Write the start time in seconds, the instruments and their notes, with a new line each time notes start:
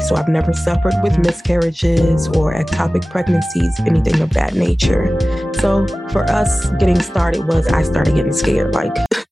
Already playing: fretless electric bass D2, grand piano A#3 D#4 F4 G4, soft synth lead D#5
0.16 closed hi-hat
0.20 soft synth lead F5
0.41 fretless electric bass D#2
0.56 closed hi-hat
0.75 kick
0.91 fretless electric bass G2, closed hi-hat
1.10 fretless electric bass D#3, kick
1.24 closed hi-hat
1.29 cross-stick
1.45 kick, closed hi-hat
1.62 closed hi-hat
1.79 kick, closed hi-hat
1.97 fretless electric bass D#2, grand piano D3 D#3 G3 F4, soft synth lead C5, kick, closed hi-hat
2.01 grand piano A#4
2.29 soft synth lead D#5
2.34 soft synth lead D5, kick, closed hi-hat
2.68 fretless electric bass F2, soft synth lead D#5, closed hi-hat
2.73 cross-stick
3.02 soft synth lead G5, closed hi-hat
3.26 fretless electric bass G2, cross-stick
3.42 closed hi-hat
3.60 muted fretless electric bass stroke, kick
3.76 fretless electric bass A2, closed hi-hat
3.96 kick
4.09 closed hi-hat
4.14 cross-stick
4.31 kick, cross-stick, closed hi-hat
4.48 open hi-hat
4.65 kick, closed hi-hat
4.82 fretless electric bass F1, grand piano E3 F3 C4 G4, tonewheel organ G3 C4 G4 A4, soft synth lead C5, kick, closed hi-hat
4.87 grand piano A4
5.20 kick, closed hi-hat
5.54 fretless electric bass G1, closed hi-hat
5.59 cross-stick
5.88 closed hi-hat
5.93 soft synth lead F5
6.12 fretless electric bass A1
6.28 closed hi-hat
6.46 kick
6.62 fretless electric bass C2, closed hi-hat
6.82 fretless electric bass F2, kick
6.95 closed hi-hat
7.00 cross-stick
7.17 kick, closed hi-hat
7.34 closed hi-hat
7.51 kick, closed hi-hat
7.65 grand piano F3, soft synth lead B4, closed hi-hat
7.69 fretless electric bass F1, grand piano E3 C4 G4 A4, soft synth lead C5, kick
8.05 kick, closed hi-hat
8.39 fretless electric bass G1, closed hi-hat
8.44 cross-stick
8.73 closed hi-hat
8.78 soft synth lead F5
8.98 fretless electric bass A1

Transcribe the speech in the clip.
So I've never suffered with miscarriages or ectopic pregnancies, anything of that nature. So for us getting started was I started getting scared like